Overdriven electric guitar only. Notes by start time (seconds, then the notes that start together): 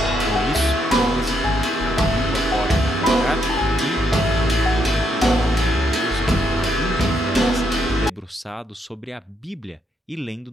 Already playing: E2 B2 E3 G#3 B3 E4
0.19 E2 B2 E3 G#3 B3 E4
0.55 E2 B2 E3 G#3 B3 E4
0.91 E2 B2 E3 G#3 B3 E4
1.27 E2 B2 E3 G#3 B3 E4
1.99 E2 B2 E3 G#3 B3 E4
2.35 E2 B2 E3 G#3 B3 E4
2.70 E2 B2 E3 G#3 B3 E4
3.05 E2 B2 E3 G#3 B3 E4
3.40 E2 B2 E3 G#3 B3 E4
4.14 A2 E3 A3 C#4 E4
4.48 A2 E3 A3 C#4 E4
4.84 A2 E3 A3 C#4 E4
5.21 A2 E3 A3 C#4 E4
5.57 A2 E3 A3 C#4 E4
6.30 E2 B2 E3 G#3 B3 E4
6.64 E2 B2 E3 G#3 B3 E4
6.99 E2 B2 E3 G#3 B3 E4
7.35 E2 B2 E3 G#3 B3 E4
7.70 E2 B2 E3 G#3 B3 E4